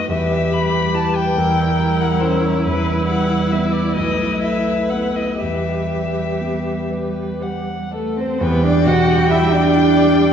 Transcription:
Already playing: F#2 A3 D#4 B4
0.09 E2 G3 G4 B4 E5
0.51 G3 B5
0.94 E4 B4 A5
1.16 G5
1.36 E2 G3 E4 A#4
1.79 G3
2.01 F#5
2.20 C#4 A#4 C5
2.44 C#5
2.64 E2 G3 B4
3.07 G3 F#5
3.52 B3 B4 E5
3.72 D5
3.95 B1 A3 B4 D#5
4.42 A3 E5
4.90 B3 B4 F#5
5.15 D#5
5.39 E2 G3 G4 B4 E5
5.92 G3
6.41 B3
6.91 B4
7.41 G4 F#5
7.92 A3 A4 B4
8.17 C4 C5
8.40 E2 G3 B3 B4 G5
8.64 D4 D5
8.85 B2 F#4 F#5
9.31 G3 E4 E5
9.52 D4 D5
9.77 E4
10.21 G4

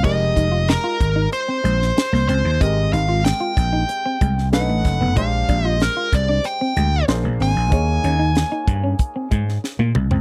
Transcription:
0.03 F1 G#3 D#4 G4 A#4 D#5, kick, crash
0.21 muted clean electric guitar stroke
0.36 F1 D#4, kick, closed hi-hat
0.52 F4
0.68 A#4, snare, closed hi-hat
0.84 F4
1.00 G#1, muted clean electric guitar stroke, kick, closed hi-hat
1.16 D#4
1.32 C5, muted clean electric guitar stroke, closed hi-hat
1.48 C4
1.64 A#1 G#3, closed hi-hat
1.82 snare
1.97 muted clean electric guitar stroke, snare, closed hi-hat
2.13 C2 A#3, snare
2.28 C#2 C4 C5, closed hi-hat
2.45 D#2
2.60 G#1 G#3 C4 G4 A#4 D#5, kick, closed hi-hat
2.77 muted clean electric guitar stroke
2.93 G#1 D#4 F5, closed hi-hat
3.09 F4
3.25 G5, snare, closed hi-hat
3.40 F4
3.57 A#1, muted clean electric guitar stroke, kick, closed hi-hat
3.73 D#4
3.89 muted clean electric guitar stroke, closed hi-hat
4.06 C4
4.21 C2 G#3, kick, closed hi-hat
4.38 snare
4.53 B1 A3 C#4 D4 B4 F#5, snare, closed hi-hat
4.60 D#4
4.69 A1 A3
4.85 F#1, muted clean electric guitar stroke, kick, snare, closed hi-hat
5.01 F1 B3
5.16 A#1 G#3 D4 G4 C5 F5, kick, closed hi-hat
5.33 muted clean electric guitar stroke
5.49 A#1 D4, kick, closed hi-hat
5.65 F4 D#5
5.80 A#4, snare, closed hi-hat
5.97 F4
6.12 C2 D5, muted clean electric guitar stroke, kick, closed hi-hat
6.29 D4
6.44 G5, muted clean electric guitar stroke, closed hi-hat
6.61 C4
6.76 D2 G#3, closed hi-hat
7.08 A#1 A#3 D4 G#4 C5, muted clean electric guitar stroke, snare, closed hi-hat
7.24 A#1 A#3
7.40 G#1 C4 G#5, snare, open hi-hat
7.56 A#1
7.70 D#2 A#3 D#4 G#4 C#5, kick, closed hi-hat
7.88 muted clean electric guitar stroke
8.04 D#2 C#4, closed hi-hat
8.19 D#4
8.35 snare, closed hi-hat
8.52 D#4
8.67 G2, muted clean electric guitar stroke, kick, closed hi-hat
8.84 C#4
8.99 muted clean electric guitar stroke, kick, closed hi-hat
9.16 C4
9.31 G#2 G#3, kick, closed hi-hat
9.49 snare
9.64 snare
9.79 A#2 A#3, high tom
9.95 C2, muted clean electric guitar stroke, mid tom
10.11 C#2 C4, floor tom

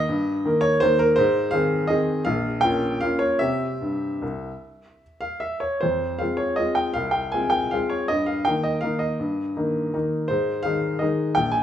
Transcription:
Already playing: D#5
0.09 G2
0.45 D#3 A#3 A#4
0.61 C#5
0.80 D#3 A#3 A#4 C5
0.99 A#4
1.16 G#2 C5
1.51 D#3 C4 G#4 F5
1.87 D#3 C4 G#4 D#5
2.25 A#1 F5
2.61 A#3 C#4 F4 G5
3.01 A#3 C#4 F4 F5
3.19 C#5
3.39 C3 C4 G4 E5
3.82 G2
4.22 C2
5.21 F5
5.40 E5
5.60 C#5
5.81 F2 C5
6.19 G#3 C4 F4 F5
6.37 C#5
6.56 G#3 C4 F4 D#5
6.75 G5
6.94 C2 F5
7.11 G5
7.32 G#3 C4 F4 G#5
7.50 G5
7.71 G#3 C4 F4 F5
7.90 C#5
8.08 G2 D#5
8.26 F5
8.45 D#3 A#3 D#4 G5
8.63 D#5
8.81 D#3 A#3 D#4 F5
8.99 D#5
9.20 G2
9.57 D#3 A#3 D#4
9.94 D#3 A#3 D#4
10.28 G#2 C5
10.63 D#3 G#3 D#4 F5
10.99 D#3 G#3 D#4 D#5
11.35 A#1 G5
11.52 G#5

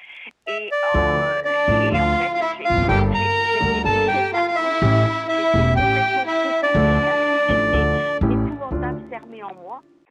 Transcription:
0.47 E5
0.71 D5
0.94 D2 D3 F3 A3 D4 A4
1.44 D4 D5
1.68 A1 A2 F3 A3 D4 A4
1.91 D2 D3 F3 A3 D4 F4 A4 F5
2.34 F4 F5
2.41 E4 E5
2.65 F4 F5
2.70 E1 E2
2.76 F1 F2
2.82 F#1 F#2
2.88 G1 G2 G3 A#3 D4 G4 A4 G5
3.14 A#4 A#5
3.60 D2 D3 G3 A#3 D4 A4
3.84 G1 G2 G3 A#3 D4 A4 A5
4.08 G4 G5
4.34 F4 F5
4.48 F4 F5
4.56 E4 E5
4.82 A1 A2 E3 A3 C#4 G4
5.28 E4 E5
5.53 E1 E2 E3 A3 C#4 G4
5.77 A1 A2 E3 A3 C#4 G4 G5
6.26 E4 E5
6.62 D4 D5
6.75 D2 D3 F3 A3 D4 A4
7.49 A1 A2 F3 A3 D4 A4
7.72 D2 D3 F3 A3 D4 A4
8.21 A1 A2 E3 A3 C#4 G4
8.71 D2 A3 D4 F4

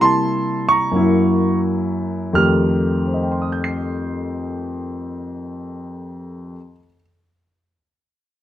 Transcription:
Already playing: C3 G3 A#3 E4
0.01 A5 C6
0.69 A#5 C#6
0.91 F#2 F#3 A#3
0.96 E4
2.33 F2 D#3 A3 G4 F6
3.07 C5
3.14 D#5
3.22 G5
3.32 C6
3.42 D#6
3.52 G6
3.64 C7

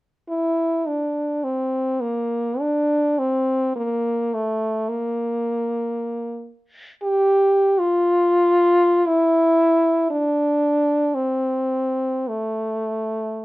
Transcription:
0.29 E4
0.87 D4
1.44 C4
2.01 A#3
2.60 D4
3.19 C4
3.76 A#3
4.34 A3
4.89 A#3
7.03 G4
7.80 F4
9.07 E4
10.11 D4
11.14 C4
12.29 A3

